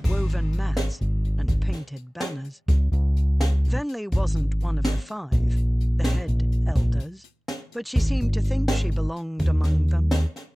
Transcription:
<<
  \new Staff \with { instrumentName = "Fingered electric bass" } { \clef bass \time 11/8 \key cis \mixolydian \tempo 4 = 125 gis,,2 gis,,4 gis,,8 r2 | cis,8 cis,2 r8 gis,,2 r8 | ais,,2 ais,,4 ais,,8 r2 | gis,,8 gis,,2 r8 dis,2 r8 | }
  \new DrumStaff \with { instrumentName = "Drums" } \drummode { \time 11/8 <cymc bd>8 hh8 hh8 <hh sn>8 hh8 hh8 <hh bd>8 <hh sn>8 hh8 <hh sn>8 hh8 | <hh bd>8 hh8 hh8 <hh sn>8 hh8 hh8 <hh bd>8 hh8 hh8 <hh sn>8 hh8 | <hh bd>8 hh8 hh8 <hh sn>8 hh8 hh8 <hh bd>8 hh8 hh8 <hh sn>8 hh8 | <hh bd>8 hh8 hh8 <hh sn>8 hh8 hh8 <hh bd>8 <hh sn>8 hh8 <hh sn>8 <hh sn>8 | }
>>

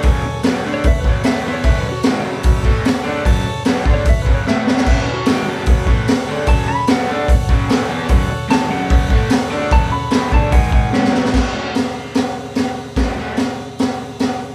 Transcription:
<<
  \new Staff \with { instrumentName = "Electric slide guitar" } { \time 4/4 \key fis \minor \tempo 4 = 148 r4 \tuplet 3/2 { r4 cis''8 e''8 b'8 cis''8 e''8 b'8 cis''8 } | \tuplet 3/2 { e''8 b'8 fis'8~ } fis'4. r4. | r4 \tuplet 3/2 { r4 cis''8 e''8 b'8 cis''8 e''8 b'8 cis''8 } | \tuplet 3/2 { e''8 b'8 fis'8~ } fis'4. r4. |
a''8 b''8 fis''2. | r4 a''8 fis''2 r8 | a''8 b''4 a''8 fis''8 fis''4. | r1 |
r1 | }
  \new Staff \with { instrumentName = "Transistor combo organ" } { \time 4/4 \key fis \minor << { r1 | r1 | r1 | r1 |
r2. fis''8 a''8 | r1 | r1 | r1 |
r1 | } \\ { <a' cis'' gis''>4 <a' cis'' fis''>8 <a' cis'' fis''>8 <a' cis'' fis''>4 <a' cis'' e''>4 | <a' cis'' fis''>4 <a' cis'' fis''>8 <a' cis'' e''>8 <a' cis'' e''>4 <a' cis'' fis''>4 | <a' cis'' a''>4 <a' cis'' fis''>8 <a' cis'' fis''>8 <a' cis'' fis''>4 <a' cis'' fis''>4 | <a' cis'' gis''>4 <a' cis'' e''>8 <a' cis'' a''>8 <a' cis'' fis''>4 <a' cis'' fis''>4 |
<a' cis'' gis''>4 <a' cis'' fis''>8 <a' cis'' a''>8 <a' cis'' fis''>4 <a' cis'' gis''>4 | <a' cis'' fis''>4 <a' cis'' fis''>8 <a' cis'' e''>8 <a' cis'' fis''>4 <a' cis'' fis''>4 | <a' cis'' fis''>4 <a' cis'' gis''>8 <a' cis'' gis''>8 <gis' dis'' gis''>4 <a' cis'' fis''>4 | r1 |
r1 | } >> }
  \new Staff \with { instrumentName = "Overdriven electric guitar" } { \clef bass \time 4/4 \key fis \minor <fis, cis fis>8 <fis, cis>8 <b, fis b>8 <d a d'>8 <fis, cis>8 <fis, cis fis>8 <a, e a>8 <e b e'>8 | <fis, cis fis>8 r8 <gis, dis gis>8 <fis, cis fis>4 <a, e a>8 r8 <d a d'>8 | <fis, cis fis>8 <fis, cis>8 <b, fis b>8 <d a d'>8 <fis, cis>8 <fis, cis fis>8 <a, e a>8 <e b e'>8 | <fis, cis fis>8 r8 <gis, dis gis>8 <fis, cis fis>4 <a, e a>8 r8 <d a d'>8 |
<fis, cis fis>8 <fis, cis>8 <b, fis b>8 <d a d'>8 <fis, cis>8 <fis, cis fis>8 <a, e a>8 <e b e'>8 | <fis, cis fis>8 r8 <gis, dis gis>8 <fis, cis fis>4 <a, e a>8 r8 <d a d'>8 | <fis, cis fis>8 <fis, cis>8 <b, fis b>8 <d a d'>8 <gis, dis gis>4 <cis gis cis'>8 <b, fis b>8 | <fis a cis' fis'>8 <fis a cis' fis'>8 r2. |
<fis a cis' fis'>8 <fis a cis' fis'>8 r2. | }
  \new DrumStaff \with { instrumentName = "Drums" } \drummode { \time 4/4 <hho bd>4 <hho sn>4 <hho bd>8 bd8 <hho sn>4 | <hho bd>4 <hho sn>4 <hho bd>8 bd8 <hho sn>4 | <hho bd>4 <hho sn>8 bd8 <hho bd>8 bd8 sn8 sn16 sn16 | <cymc bd>4 <hho sn>4 <hho bd>8 bd8 <hho sn>4 |
<hho bd>4 <hho sn>4 <hho bd>8 bd8 <hho sn>4 | <hho bd>4 <hho sn>4 <hho bd>8 bd8 <hho sn>4 | <hho bd>4 <hho sn>8 bd8 <hho bd>8 bd8 sn16 sn16 sn16 sn16 | <cymc bd sn>4 <hho sn>4 <hho sn>4 <hho sn>4 |
<hho bd sn>4 <hho sn>4 <hho sn>4 <hho sn>4 | }
>>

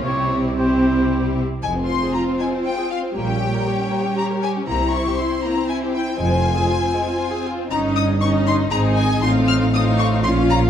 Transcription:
<<
  \new Staff \with { instrumentName = "Violin section" } { \time 3/4 \key f \minor \tempo 4 = 118 g'4 g'4. r8 | aes''8 c'''8 bes''8 aes''8 g''8 f''8 | g''2 bes''8 aes''8 | bes''8 des'''8 c'''8 bes''8 aes''8 g''8 |
aes''2~ aes''8 r8 | bes''8 ees'''8 des'''8 c'''8 bes''8 aes''8 | c'''8 f'''8 ees'''8 des'''8 c'''8 bes''8 | }
  \new Staff \with { instrumentName = "Oboe" } { \time 3/4 \key f \minor des''8 r8 c''4. r8 | r2. | r2. | r2. |
r2. | r2. | r2. | }
  \new Staff \with { instrumentName = "Violin section" } { \time 3/4 \key f \minor << { e'4 e'4. r8 | c''2. | des''2. | c''2.~ |
c''2. | ees''4 ees''4 ees''4 | f''4 f''4 f''4 | } \\ { r2. | aes16 c'16 f'16 aes'16 f'16 c'16 aes16 c'16 f'16 aes'16 f'16 c'16 | bes16 des'16 g'16 bes'16 g'16 des'16 bes16 des'16 g'16 bes'16 g'16 des'16 | bes16 c'16 e'16 g'16 e'16 c'16 bes16 c'16 e'16 g'16 e'16 c'16 |
aes16 c'16 f'16 aes'16 f'16 c'16 aes16 c'16 f'16 aes'16 f'16 c'16 | ees'4 ees'4 aes'4 | f'4 f'4 f'4 | } >> }
  \new Staff \with { instrumentName = "Viola section" } { \time 3/4 \key f \minor << { r2. | f'2. | g'2. | e'2. |
f'2. | ees'4 ees'4 ees'4 | ees'4 ees'4 f'4 | } \\ { c'4 c'4. r8 | c'2. | g2. | c'2.~ |
c'2. | des'4 des'4 c'4 | c'4 c'4 des'4 | } >> }
  \new Staff \with { instrumentName = "Cello section" } { \clef bass \time 3/4 \key f \minor c2~ c8 r8 | f,4 r2 | bes,4 r2 | c4 r2 |
f,4 r2 | g,2 aes,4 | a,2 bes,4 | }
  \new Staff \with { instrumentName = "Double bass section" } { \clef bass \time 3/4 \key f \minor c,2~ c,8 r8 | f,,4 r2 | bes,,4 r2 | c,4 r2 |
f,,4 r2 | g,,2 aes,,4 | a,,2 bes,,4 | }
>>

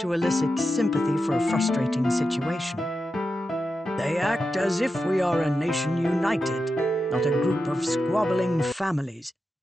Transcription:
<<
  \new Staff \with { instrumentName = "Upright piano" } { \time 4/4 \key a \minor \tempo 4 = 165 r8 <g g' a'>4 <e e' e''>4 <g g' a'>4 <f f' f''>8 | <f f' f''>8 <a a' d''>4 <f f' f''>4 <f f' f''>4 <e e' e''>8~ | <e e' e''>8 <g g' a'>4 <e e' e''>4 <g g' a'>4 <d d' d''>8 | <d d' d''>8 <f f' a'>4 <d d' d''>4 <d d' d''>4 <c c' c''>8~ |
<c c' c''>8 <e e' g'>4 <c c' c''>4 <e e' g'>4 <b, b b'>8 | <b, b b'>8 <d f d'>4 <b, b b'>4 <b, b b'>4 <b, b b'>8 | }
  \new Staff \with { instrumentName = "Vibraphone" } { \time 4/4 \key a \minor r8 c'4 d'4 e'4. | a8 b2 r4. | r1 | r1 |
r8 e'4 g'4 a'4 a'8 | d'8 e'2 r4. | }
>>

